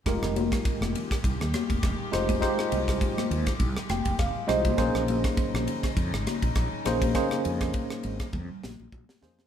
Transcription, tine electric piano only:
X:1
M:4/4
L:1/8
Q:"Swing 16ths" 1/4=102
K:Fm
V:1 name="Tine electric piano"
[A,EFGB]4 z3 [A,EFGc] | [A,EFGc]4 z g f [A,EFGce] | [B,DEAc]4 z3 [B,DEAc] | [B,DEAc]4 z3 [B,DEAc] |]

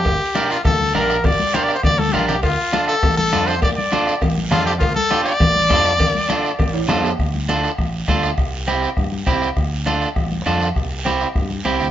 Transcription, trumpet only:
X:1
M:4/4
L:1/8
Q:1/4=202
K:Dm
V:1 name="Trumpet"
G3 F A2 B2 | d2 (3c d c d A F G | F3 A2 A2 c | d d3 z2 F G |
F A2 d4- d- | d6 z2 | z8 | z8 |
z8 | z8 |]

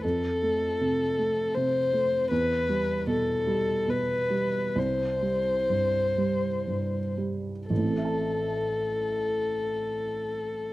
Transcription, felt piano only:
X:1
M:3/4
L:1/8
Q:1/4=66
K:Am
V:1 name="Felt piano" clef=bass
F,, A, C, A, C, A, | E,, G, B,, G, B,, G, | C,, G, G,, G, G,, G, | [A,,,A,,CAea]6 |]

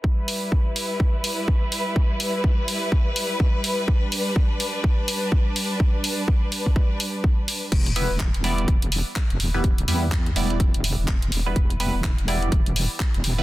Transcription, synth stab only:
X:1
M:4/4
L:1/16
Q:"Swing 16ths" 1/4=125
K:Em
V:1 name="Synth stab"
z16 | z16 | z16 | z16 |
z2 [G,B,EB] z3 [G,B,Ed]2 z6 z [G,B,EB] | z2 [G,B,EB] z3 [G,B,Ed]2 z6 z [G,B,EB] | z2 [G,B,EB] z3 [G,B,Ed]2 z6 z [G,B,EB] |]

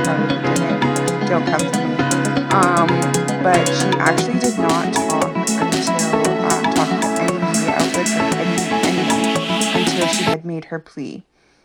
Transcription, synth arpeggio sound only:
X:1
M:4/4
L:1/16
Q:"Swing 16ths" 1/4=116
K:F#dor
V:1 name="Synth arpeggio sound" clef=bass
^E, G, B, C E, G, B, C E, G, B, C E, G, B, C | ^E, G, B, C E, G, B, C E, G, C E, B E, G ^E | E, F, A, C E, F, A, C E, F, A, C E, F, A, C | E, F, A, C E, F, A, C E, F, A, C E, F, A, C |
E, F, A, C E, F, A, C E, F, A, C E, F, A, C |]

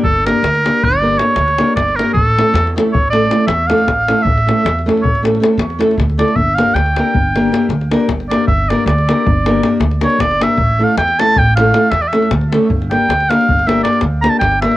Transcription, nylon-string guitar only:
X:1
M:11/8
L:1/8
Q:1/4=156
K:none
V:1 name="Nylon-string guitar"
z [_B,DG_B] z [B,DGB] z [B,DGB] [B,DGB] z [B,DGB] z [B,DGB] | z [A,^CEA] z [A,CEA] z [A,CEA] [A,CEA] z [A,CEA] z [A,CEA] | z [A,^CEA] z [A,CEA] z [A,CEA] [A,CEA] z [A,CEA] z [A,CEA] | z [_B,DG_B] z [B,DGB] z [B,DGB] [B,DGB] z [B,DGB] z [B,DGB] |
z [_B,DG_B] z [B,DGB] z [B,DGB] [B,DGB] z [B,DGB] z [B,DGB] | z [A,^CEA] z [A,CEA] z [A,CEA] [A,CEA] z [A,CEA] z [A,CEA] | z [_B,DG_B] z [B,DGB] z [B,DGB] [B,DGB] z [B,DGB] z [B,DGB] |]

